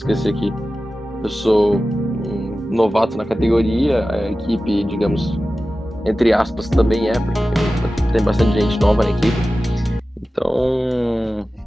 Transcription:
<<
  \new Staff \with { instrumentName = "Analog synth pad" } { \time 4/4 \key bes \dorian \tempo 4 = 72 << { <g' bes'>1~ | <g' bes'>1 | aes''1 | } \\ { c'1 | <f des' ees'>1 | bes'1 | } >> }
  \new Staff \with { instrumentName = "FM electric piano" } { \clef bass \time 4/4 \key bes \dorian <c ees g bes>2 <c ees g bes>8 r4. | <des, ees f aes bes>2 <des, ees f aes bes>8 r4. | <aes c' des' f'>2 <aes c' des' f'>8 r4. | }
  \new Staff \with { instrumentName = "Tenor saxophone" } { \clef bass \time 4/4 \key bes \dorian r1 | r1 | r8. aes16 aes16 r8. aes16 aes16 aes16 aes16 r4 | }
  \new Staff \with { instrumentName = "Fingered electric bass" } { \clef bass \time 4/4 \key bes \dorian r1 | r1 | bes,,8 bes,,4 bes,,4 bes,,4. | }
  \new DrumStaff \with { instrumentName = "Drums" } \drummode { \time 4/4 r4 r4 r4 r4 | r4 r4 r4 r4 | <hh bd>16 hh16 hh16 hh16 <hh sn>16 hh16 <hh bd>16 hh16 <hh bd>16 hh16 <hh bd>16 hh16 <hh sn>16 hh16 hh16 hh16 | }
>>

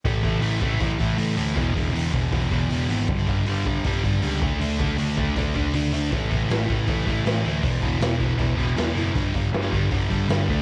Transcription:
<<
  \new Staff \with { instrumentName = "Distorted electric guitar" } { \clef bass \time 4/4 \key a \major \tempo 4 = 158 <a, e a>8 <a, e a>8 <a, e a>8 <a, e a>8 <a, e a>8 <a, e a>8 <a, e a>8 <a, e a>8 | <e, b, e>8 <e, b, e>8 <e, b, e>8 <e, b, e>8 <e, b, e>8 <e, b, e>8 <e, b, e>8 <e, b, e>8 | <g, d g>8 <g, d g>8 <g, d g>8 <g, d g>8 <g, d g>8 <g, d g>8 <g, d g>8 <d a d'>8 | <d a d'>8 <d a d'>8 <d a d'>8 <d a d'>8 <d a d'>8 <d a d'>8 <d a d'>8 <d a d'>8 |
<a, e a>8 <a, e a>8 <a, e a>8 <a, e a>8 <a, e a>8 <a, e a>8 <a, e a>8 <a, e a>8 | <e, b, e>8 <e, b, e>8 <e, b, e>8 <e, b, e>8 <e, b, e>8 <e, b, e>8 <e, b, e>8 <e, b, e>8 | <g, d g>8 <g, d g>8 <g, d g>8 <g, d g>8 <g, d g>8 <g, d g>8 <g, d g>8 <d a d'>8 | }
  \new Staff \with { instrumentName = "Picked electric bass" } { \clef bass \time 4/4 \key a \major a,,4 a,,8 a,,8 a,,8 a,,8 a,,8 d,8 | e,,8 e,,8 e,,8 e,,8 e,,8 e,,8 e,,8 gis,,8 | g,,4 g,,8 g,,8 g,,8 g,,8 cis,8 d,8 | d,8 d,8 d,8 d,8 d,8 d,8 d,8 d,8 |
a,,4 a,,8 a,,8 a,,8 a,,8 a,,8 d,8 | e,,8 e,,8 e,,8 e,,8 e,,8 e,,8 e,,8 fis,,8 | g,,4 g,,8 g,,8 g,,8 g,,8 g,,8 d,8 | }
  \new DrumStaff \with { instrumentName = "Drums" } \drummode { \time 4/4 <hho bd>8 <hho bd>8 hho8 <hho bd>8 <hho bd>8 <hho bd>8 hho8 hho8 | <hho bd>8 <hho bd>8 hho8 <hho bd>8 <hho bd>8 <hho bd>8 hho8 hho8 | <hho bd>8 <hho bd>8 hho8 <hho bd>8 <hho bd>8 <hho bd>8 hho8 <hho bd>8 | hho8 <hho bd>8 hho8 <hho bd>8 <hho bd>8 <hho bd>8 hho8 hho8 |
<hho bd>8 <hho bd>8 <hho sn>8 <hho bd>8 <hho bd>8 <hho bd>8 <hho sn>8 hho8 | <hho bd>8 <hho bd>8 <hho sn>8 <hho bd>8 <hho bd>8 <hho bd>8 <hho sn>8 hho8 | <hho bd>8 <hho bd>8 sn8 <hho bd>8 <hho bd>8 <hho bd>8 <hho sn>8 <hho bd>8 | }
>>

